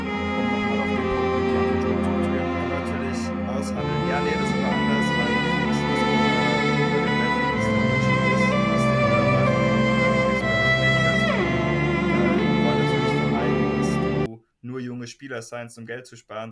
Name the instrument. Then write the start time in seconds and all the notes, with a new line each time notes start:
cello
0.05 F2 G#3 C4 G#4
0.98 C4 G4
1.44 A#3
1.84 G4
1.90 G#3 F4
2.37 C4
2.83 A#3
3.31 G#3
3.77 D2 D3 F3 A4
4.03 F3
4.24 G3 A3
4.50 C4
4.71 A3 B4
4.97 F3
5.19 D3 B3
5.43 F3
5.64 A3 A4
5.89 C4
6.12 A3
6.36 F3
6.59 D3
6.84 F3
7.07 A3 B4
7.34 C4
7.53 C2 A2 A3 C5
7.82 C3
8.00 G3
8.06 E3
8.30 A3
8.49 A3 D5
8.54 E3
8.77 C3
8.98 A2 B3
9.24 C3
9.45 E3 A3 C5
9.71 A3
9.95 E3
10.18 C3
10.42 A2 G3 E5
10.66 C3
10.92 E3
11.15 A3
11.39 D2 B2 F3 F4
11.65 D3
11.89 F3 G3
12.15 B3
12.36 F3 A3 A4
12.64 D3
12.88 B2
13.12 D3
13.36 F3 B3 G4
13.62 B3
13.86 F3 D4
14.12 D3